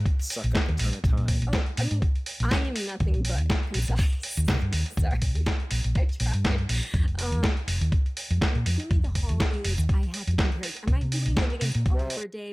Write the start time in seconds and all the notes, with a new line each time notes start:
0.06 kick, closed hi-hat
0.19 closed hi-hat
0.30 open hi-hat
0.44 A#1, closed hi-hat
0.55 kick, snare, closed hi-hat
0.68 D#2, closed hi-hat
0.79 A#1, open hi-hat
0.93 closed hi-hat
1.04 A#1, kick, closed hi-hat
1.18 A#2, closed hi-hat
1.28 kick, open hi-hat
1.42 A#1, closed hi-hat
1.53 kick, snare, closed hi-hat
1.66 closed hi-hat
1.77 A#2, open hi-hat
1.91 G#2, closed hi-hat
2.02 kick, closed hi-hat
2.15 closed hi-hat
2.26 open hi-hat
2.40 A#1, closed hi-hat
2.51 kick, snare, closed hi-hat
2.65 closed hi-hat
2.76 open hi-hat
2.89 closed hi-hat
3.00 D#2, kick, closed hi-hat
3.14 A#1, closed hi-hat
3.25 open hi-hat
3.38 D#2, closed hi-hat
3.50 kick, snare, closed hi-hat
3.63 closed hi-hat
3.74 A#1, open hi-hat
3.88 A#1, closed hi-hat
3.99 kick, closed hi-hat
4.13 closed hi-hat
4.23 open hi-hat
4.37 D#2, closed hi-hat
4.48 kick, snare, closed hi-hat
4.62 G2, closed hi-hat
4.73 D#2, open hi-hat
4.86 closed hi-hat
4.97 D#2, kick, closed hi-hat
5.11 A#1, closed hi-hat
5.22 kick, open hi-hat
5.35 D#2, closed hi-hat
5.46 kick, snare, closed hi-hat
5.60 closed hi-hat
5.71 A#1, open hi-hat
5.84 A#1, closed hi-hat
5.95 kick, closed hi-hat
6.09 closed hi-hat
6.20 A#1, open hi-hat
6.34 G2, closed hi-hat
6.45 kick, snare, closed hi-hat
6.58 closed hi-hat
6.69 A#1, open hi-hat
6.83 closed hi-hat
6.94 F2, kick, closed hi-hat
7.07 F1, closed hi-hat
7.19 open hi-hat
7.32 F2, closed hi-hat
7.43 kick, snare, closed hi-hat
7.57 closed hi-hat
7.67 F1, open hi-hat
7.81 D#2, closed hi-hat
7.92 kick, closed hi-hat
8.06 closed hi-hat
8.17 open hi-hat
8.31 F2, closed hi-hat
8.41 kick, snare, closed hi-hat
8.55 A#2, closed hi-hat
8.66 F2, open hi-hat
8.80 closed hi-hat
8.91 F2, kick, closed hi-hat
9.04 F1, closed hi-hat
9.15 kick, open hi-hat
9.29 F2, closed hi-hat
9.40 kick, snare, closed hi-hat
9.54 closed hi-hat
9.64 F1, open hi-hat
9.78 D#2, closed hi-hat
9.89 kick, closed hi-hat
10.03 closed hi-hat
10.14 open hi-hat
10.27 F2, closed hi-hat
10.38 kick, snare, closed hi-hat
10.52 closed hi-hat
10.63 open hi-hat
10.77 closed hi-hat
10.87 C2, kick, closed hi-hat
11.01 C3, closed hi-hat
11.12 open hi-hat
11.26 C2, closed hi-hat
11.37 kick, snare, closed hi-hat
11.50 closed hi-hat
11.61 C3, open hi-hat
11.75 A#2, closed hi-hat
11.86 kick, closed hi-hat
11.99 closed hi-hat
12.10 open hi-hat